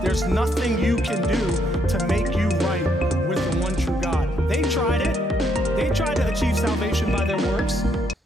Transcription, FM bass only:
X:1
M:4/4
L:1/16
Q:"Swing 16ths" 1/4=118
K:Eblyd
V:1 name="FM bass" clef=bass
D,, z D,,3 z D,, C,, z6 F,, z | F,, z F,,3 z F,, D,, F,, z4 C,, z2 | E,, z E,,3 z E,, B,,, z6 G,, z | E,, z E,,3 z E,, B,,, E,, z4 B,,, z2 |]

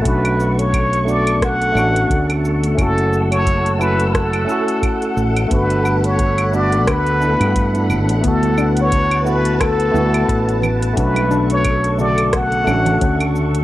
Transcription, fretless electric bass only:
X:1
M:4/4
L:1/16
Q:"Swing 16ths" 1/4=88
K:Bm
V:1 name="Fretless electric bass" clef=bass
B,,,8- B,,,2 A,,,2 D,,4 | F,,,8- F,,,2 z4 A,,,2 | G,,,8 D,,3 G,,3 G,,, A,,, | D,,8- D,,2 D,,2 A,,,4 |
B,,,8- B,,,2 A,,,2 D,,4 |]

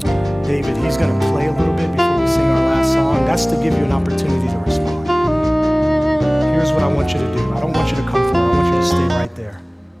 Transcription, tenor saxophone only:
X:1
M:4/4
L:1/8
Q:1/4=156
K:C
V:1 name="Tenor saxophone"
z8 | [K:F] z2 F E4- E | C B,3 z4 | z2 F _E4- E |
D _E3 z4 | z2 G F4- F |]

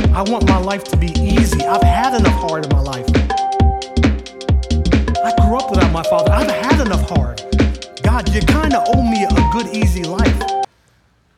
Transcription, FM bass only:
X:1
M:4/4
L:1/16
Q:"Swing 16ths" 1/4=135
K:Eb
V:1 name="FM bass" clef=bass
E,, z2 E,, z6 E,, B,,, z E,, z2 | E,, z2 E,, z6 z E,, z4 | E,, z2 E,, z6 E,, B,,, z E,, z2 | E,, z2 E,, z8 z2 _D,, z |
_D,, z2 D,, z6 D,, A,,, z D,, z2 | _D,, z2 D,, z6 z D,, z4 |]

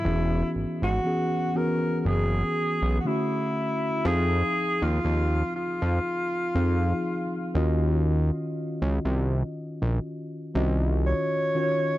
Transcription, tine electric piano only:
X:1
M:4/4
L:1/8
Q:"Swing 16ths" 1/4=60
K:Fphr
V:1 name="Tine electric piano"
[=E,=B,^C^F^G] z [E,B,CFG] [E,B,CFG]3 [=D,=A,C=EF]2 | [F,CE=GAf]3 z2 [F,CEAf] z [E,DF_Ge]- | [E,DFGe]2 z3 [E,DFGe] z [E,DFGd] |]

